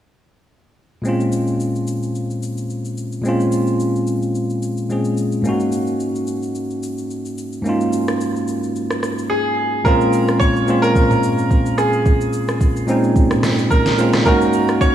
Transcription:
1.02 tine electric piano A#2 G#3 C4, shaker
1.07 tine electric piano C#4 F4
1.20 shaker
1.32 shaker
1.47 shaker
1.60 shaker
1.76 shaker
1.87 shaker
2.03 shaker
2.15 shaker
2.30 shaker
2.43 shaker
2.57 shaker
2.70 shaker
2.85 shaker
2.97 shaker
3.12 shaker
3.22 tine electric piano A#2 G#3 C4, shaker
3.27 tine electric piano C#4 F4
3.40 shaker
3.52 shaker
3.67 shaker
3.80 shaker
3.96 shaker
4.07 shaker
4.22 shaker
4.35 shaker
4.50 shaker
4.62 shaker
4.77 shaker
4.89 tine electric piano A#2 G#3 C4 C#4 G#4, shaker
5.05 shaker
5.17 shaker
5.32 shaker
5.42 tine electric piano G#2 A#3 C#4, shaker
5.47 tine electric piano D#4 F#4
5.60 shaker
5.72 shaker
5.87 shaker
6.00 shaker
6.15 shaker
6.27 shaker
6.43 shaker
6.55 shaker
6.70 shaker
6.83 shaker
6.98 shaker
7.10 shaker
7.25 shaker
7.38 shaker
7.52 shaker
7.62 tine electric piano G#2 A#3 C#4, shaker
7.67 tine electric piano D#4 F4
7.81 shaker
7.93 shaker
8.08 cross-stick, shaker
8.21 shaker
8.36 shaker
8.48 shaker
8.63 shaker
8.76 shaker
8.91 cross-stick, shaker
9.03 cross-stick, shaker
9.18 shaker
9.30 grand piano G#4
9.84 tine electric piano A#2 G#3 C4 C#4 F4, grand piano A#4, kick, shaker
10.01 shaker
10.13 shaker
10.28 cross-stick, shaker
10.40 grand piano C#5, kick, shaker
10.56 shaker
10.67 tine electric piano A#2 G#3 C4 C#4 F4, shaker
10.82 grand piano A#4, shaker
10.96 kick, shaker
11.11 mid tom, shaker
11.23 shaker
11.38 shaker
11.51 kick, shaker
11.66 shaker
11.78 grand piano G#4, cross-stick, shaker
11.93 shaker
12.06 kick, shaker
12.21 shaker
12.33 shaker
12.48 cross-stick, shaker
12.61 kick, shaker
12.76 shaker
12.87 tine electric piano A#2 G#3 C4 C#4 D#4, shaker
13.04 shaker
13.16 kick, shaker
13.31 cross-stick, mid tom, shaker
13.43 cross-stick, snare, shaker
13.59 shaker
13.70 grand piano A#4, kick, shaker
13.86 snare, shaker
13.97 tine electric piano A#2 G#3 C4 C#4 F4, shaker
14.13 cross-stick, snare, shaker
14.25 tine electric piano G#2 A#3 C#4 D#4 F#4, grand piano A#4, kick, shaker
14.41 shaker
14.53 shaker
14.68 cross-stick, shaker
14.81 grand piano C#5, kick, shaker

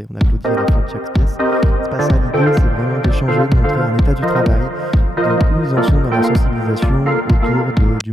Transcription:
0.21 kick
0.44 synth stab C4 G4 A#4 C5 D#5
0.57 synth stab C4 G4 A#4 C5 D#5
0.68 kick
1.15 kick
1.39 synth stab C4 G4 A#4 C5 D#5
1.52 synth stab C4 G4 A#4 C5 D#5
1.63 kick
1.99 synth stab D3 F4 A4 C5 D5
2.10 kick
2.33 synth stab D3 F4 A4 C5 G5
2.46 synth stab D3 F4 A4 C5 F5
2.57 kick
3.04 synth stab D3 F4 A4 C5 D5, kick
3.28 synth stab D3 F4 A4 C5 F5
3.52 kick
3.64 synth stab D3 F4 A4 C5 F5
3.99 kick
4.22 synth stab F3 F4 A#4 C5 D#5
4.35 synth stab F3 F4 A#4 C5 D#5
4.46 kick
4.93 kick
5.17 synth stab F3 F4 A#4 C5 D#5
5.30 synth stab F3 F4 A#4 C5 D#5
5.41 kick
5.77 synth stab A#3 F4 A4 A#4 D5
5.88 kick
6.11 synth stab A#3 F4 A4 A#4 G5
6.24 synth stab A#3 F4 A4 A#4 F5
6.35 kick
6.82 synth stab A#3 F4 A4 A#4 D5, kick
7.06 synth stab A#3 F4 A4 A#4 F5
7.30 kick
7.42 synth stab A#3 F4 A4 A#4 F5
7.77 kick

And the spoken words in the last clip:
et on applaudit à la fin de chaque pièce. C'est pas ça l'idée, c'est vraiment d'échanger, de montrer un état du travail, de où ils en sont dans leur sensibilisation autour de, du